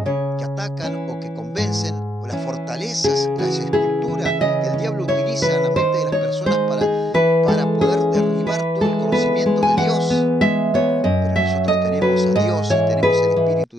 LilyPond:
\new Staff \with { instrumentName = "Nylon-string guitar" } { \time 4/4 \key cis \minor \tempo 4 = 90 << { cis''2. r4 | gis'8 fis'8 gis'8. e''16 dis''4 cis''8 b'8 | bis'8 cis''8 bis'8 gis'8 b'8 a'8 gis'4 | b'8 a'8 b'8. gis''16 fis''4 e''8 cis''8 |
dis''8 e''8 dis''8 b'8 dis''8 cis''8 b'4 | } \\ { cis4 <e cis'>4 gis,4 <e cis'>4 | cis8 e8 e'8 e8 cis8 cis'8 e'8 e8 | dis8 dis'8 gis8 dis'8 e8 gis8 cis'8 gis8 | e8 gis8 b8 gis8 e8 b8 gis8 b8 |
fis,8 fis8 a'8 fis8 gis,8 e8 gis'8 e8 | } >> }